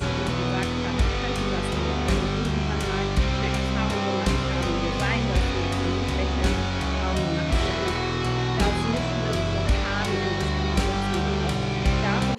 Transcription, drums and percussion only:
0.27 ride medium
0.63 ride medium
0.99 kick loud
0.99 ride medium
1.36 ride medium
1.72 ride medium
2.08 kick medium
2.08 snare loud
2.08 ride medium
2.45 ride medium
2.81 ride medium
3.16 kick loud
3.16 ride medium
3.54 ride medium
3.90 ride medium
4.26 kick medium
4.26 snare loud
4.26 ride loud
4.62 ride medium
5.00 ride medium
5.36 kick loud
5.36 ride loud
5.72 ride medium
6.08 ride medium
6.44 kick medium
6.44 snare loud
6.44 ride medium
6.81 ride medium
7.16 ride medium
7.52 kick loud
7.52 crash medium
7.88 ride medium
8.24 ride medium
8.60 kick medium
8.60 snare loud
8.60 ride loud
8.96 ride medium
9.33 ride medium
9.69 kick loud
9.69 ride loud
10.05 ride medium
10.40 ride medium
10.77 kick medium
10.77 snare loud
10.77 ride loud
11.14 ride medium
11.49 ride medium
11.86 kick loud
11.86 ride medium
12.22 ride medium

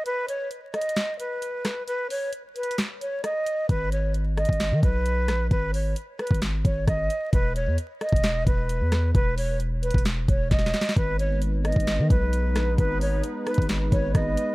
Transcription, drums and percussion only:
0.06 closed hi-hat medium
0.29 closed hi-hat medium
0.51 closed hi-hat medium
0.74 cross-stick medium
0.74 closed hi-hat soft
0.81 closed hi-hat medium
0.89 closed hi-hat medium
0.96 snare loud
0.96 closed hi-hat medium
1.20 closed hi-hat medium
1.42 closed hi-hat medium
1.65 cross-stick medium
1.65 snare medium
1.65 closed hi-hat medium
1.88 closed hi-hat medium
2.10 open hi-hat medium
2.33 closed hi-hat medium
2.56 closed hi-hat medium
2.63 closed hi-hat medium
2.71 closed hi-hat medium
2.78 snare loud
2.78 closed hi-hat medium
3.01 closed hi-hat medium
3.24 cross-stick medium
3.24 closed hi-hat medium
3.46 closed hi-hat medium
3.69 kick loud
3.69 closed hi-hat medium
3.92 closed hi-hat medium
4.14 closed hi-hat medium
4.37 cross-stick medium
4.37 closed hi-hat soft
4.45 kick medium
4.45 closed hi-hat medium
4.53 closed hi-hat medium
4.60 snare loud
4.60 closed hi-hat medium
4.83 kick loud
4.83 closed hi-hat medium
5.06 closed hi-hat medium
5.28 cross-stick medium
5.28 snare medium
5.28 closed hi-hat medium
5.51 kick loud
5.51 closed hi-hat medium
5.74 open hi-hat medium
5.96 closed hi-hat medium
6.19 cross-stick medium
6.19 closed hi-hat soft
6.27 kick medium
6.27 closed hi-hat medium
6.34 closed hi-hat medium
6.42 snare loud
6.42 closed hi-hat medium
6.65 kick loud
6.65 closed hi-hat medium
6.87 kick medium
6.87 cross-stick medium
6.87 closed hi-hat medium
7.10 closed hi-hat medium
7.33 kick loud
7.33 closed hi-hat medium
7.56 closed hi-hat medium
7.78 closed hi-hat medium
8.01 cross-stick medium
8.01 closed hi-hat soft
8.09 kick medium
8.09 closed hi-hat medium
8.16 closed hi-hat medium
8.23 snare loud
8.23 closed hi-hat medium
8.47 kick medium
8.47 closed hi-hat medium
8.69 closed hi-hat medium
8.92 cross-stick medium
8.92 snare medium
8.92 closed hi-hat medium
9.15 kick loud
9.15 closed hi-hat medium
9.38 open hi-hat medium
9.60 closed hi-hat medium
9.83 closed hi-hat medium
9.90 kick medium
9.90 closed hi-hat medium
9.98 closed hi-hat medium
10.05 snare loud
10.05 closed hi-hat medium
10.28 kick loud
10.28 closed hi-hat medium
10.51 kick loud
10.51 snare medium
10.51 closed hi-hat medium
10.59 snare medium
10.66 snare medium
10.74 snare medium
10.74 closed hi-hat medium
10.81 snare loud
10.89 snare loud
10.97 kick loud
10.97 closed hi-hat medium
11.19 closed hi-hat medium
11.42 closed hi-hat medium
11.65 cross-stick medium
11.65 closed hi-hat soft
11.72 kick medium
11.72 closed hi-hat medium
11.80 closed hi-hat medium
11.87 snare loud
11.87 closed hi-hat medium
12.10 kick loud
12.10 closed hi-hat medium
12.33 closed hi-hat medium
12.56 cross-stick medium
12.56 snare medium
12.56 closed hi-hat medium
12.78 kick loud
12.78 closed hi-hat medium
13.01 open hi-hat medium
13.24 closed hi-hat medium
13.47 cross-stick medium
13.47 closed hi-hat soft
13.54 kick medium
13.54 closed hi-hat medium
13.62 closed hi-hat medium
13.69 snare loud
13.69 closed hi-hat medium
13.92 kick loud
13.92 closed hi-hat medium
14.15 kick loud
14.15 cross-stick medium
14.15 closed hi-hat medium
14.37 closed hi-hat medium

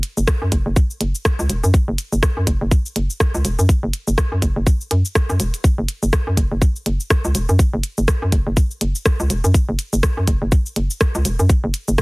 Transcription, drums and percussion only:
0.03 closed hi-hat loud
0.03 shaker soft
0.17 shaker soft
0.28 kick loud
0.28 cross-stick loud
0.28 shaker medium
0.52 kick medium
0.52 closed hi-hat loud
0.52 shaker soft
0.76 kick loud
0.76 shaker medium
0.90 shaker soft
1.01 closed hi-hat medium
1.15 shaker soft
1.25 kick loud
1.25 cross-stick loud
1.25 shaker soft
1.39 shaker soft
1.50 closed hi-hat loud
1.50 shaker medium
1.64 shaker soft
1.74 kick loud
1.74 shaker medium
1.98 closed hi-hat loud
1.98 shaker soft
2.12 shaker soft
2.23 kick loud
2.23 cross-stick medium
2.23 shaker medium
2.47 kick medium
2.47 closed hi-hat loud
2.47 shaker soft
2.71 kick loud
2.71 shaker medium
2.86 shaker soft
2.96 closed hi-hat loud
3.10 shaker soft
3.20 kick loud
3.20 cross-stick medium
3.20 shaker soft
3.34 shaker soft
3.45 closed hi-hat loud
3.45 shaker medium
3.59 shaker soft
3.69 kick loud
3.69 shaker medium
3.93 closed hi-hat loud
3.93 shaker soft
4.08 shaker soft
4.18 kick loud
4.18 cross-stick medium
4.18 shaker medium
4.42 kick medium
4.42 closed hi-hat loud
4.42 shaker soft
4.67 kick loud
4.67 shaker soft
4.81 shaker soft
4.91 closed hi-hat loud
5.05 shaker soft
5.15 kick loud
5.15 cross-stick medium
5.15 shaker soft
5.30 shaker soft
5.40 closed hi-hat loud
5.40 shaker medium
5.54 closed hi-hat soft
5.54 shaker soft
5.64 kick loud
5.64 shaker soft
5.88 closed hi-hat medium
5.88 shaker soft
6.03 shaker soft
6.13 kick loud
6.13 cross-stick medium
6.13 shaker medium
6.37 kick medium
6.37 closed hi-hat medium
6.37 shaker soft
6.62 kick loud
6.62 shaker soft
6.76 shaker soft
6.86 closed hi-hat medium
7.00 shaker soft
7.10 kick loud
7.10 cross-stick medium
7.10 shaker soft
7.25 shaker soft
7.35 closed hi-hat loud
7.35 shaker medium
7.49 shaker soft
7.59 kick loud
7.59 shaker medium
7.83 closed hi-hat medium
7.83 shaker soft
7.98 shaker soft
8.08 kick loud
8.08 cross-stick medium
8.08 shaker medium
8.32 kick medium
8.32 closed hi-hat medium
8.32 shaker soft
8.57 kick loud
8.57 shaker medium
8.71 shaker soft
8.81 closed hi-hat medium
8.95 shaker soft
9.06 kick loud
9.06 cross-stick medium
9.06 shaker soft
9.20 shaker soft
9.30 closed hi-hat medium
9.30 shaker medium
9.44 shaker soft
9.54 kick loud
9.54 shaker medium
9.79 closed hi-hat medium
9.79 shaker soft
9.93 shaker soft
10.03 kick loud
10.03 cross-stick medium
10.03 shaker medium
10.28 kick medium
10.28 closed hi-hat medium
10.28 shaker soft
10.52 kick loud
10.52 shaker medium
10.66 shaker soft
10.76 closed hi-hat medium
10.90 shaker soft
11.01 kick loud
11.01 cross-stick medium
11.01 shaker medium
11.15 shaker soft
11.25 closed hi-hat medium
11.25 shaker medium
11.39 shaker soft
11.49 kick loud
11.49 shaker medium
11.74 closed hi-hat medium
11.74 shaker soft
11.88 shaker soft
11.98 kick loud
11.98 cross-stick medium
11.98 shaker medium

